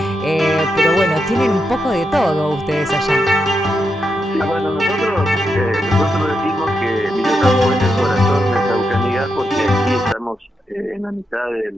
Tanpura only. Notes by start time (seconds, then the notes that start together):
Already playing: G2 D3 G3
0.47 G2
0.99 D3
1.53 G3
2.05 G3
2.59 G2
3.12 D3
3.64 G3
4.17 G3
4.71 G2
5.23 D3
5.74 G3
5.91 D3
6.44 G3
6.97 G3
7.48 G2
8.01 D3
8.52 G3
9.04 G3
9.55 G2
10.08 D3